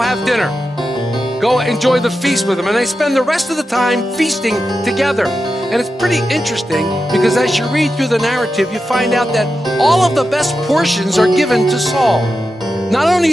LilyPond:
<<
  \new Staff \with { instrumentName = "Harpsichord" } { \time 3/4 \key c \minor \tempo 4 = 81 << { g''2. | c''2 d''4 | ees''4 f''4 ees''4 | d''8 b'4. c''16 d''16 ees''16 f''16 |
d''4 c''4 bes'4 | d''4 c''2 | } \\ { ees'4 f'8 ees'8 d'4 | c'8 d'16 ees'16 d'8 c'8 b8 d'16 ees'16 | c''16 aes'16 g'8 f'16 ees'16 f'8 g'16 aes'16 bes'8 | b'8 g'8 f'16 ees'16 d'8 c'4 |
bes4 g'4 f'8 ees'8 | d'16 a'16 fis'16 g'16 a'4 bes'4 | } >> }
  \new Staff \with { instrumentName = "Harpsichord" } { \clef bass \time 3/4 \key c \minor g16 ees16 d8 c16 bes,16 c8 d16 ees16 f8 | g2 g4 | g,4 c4 bes,8 aes,8 | g,16 d16 b,16 c16 d4 ees4 |
g16 ees16 d8 c16 bes,16 c8 d16 ees16 f8 | fis8 d8 c16 bes,16 a,8 g,4 | }
>>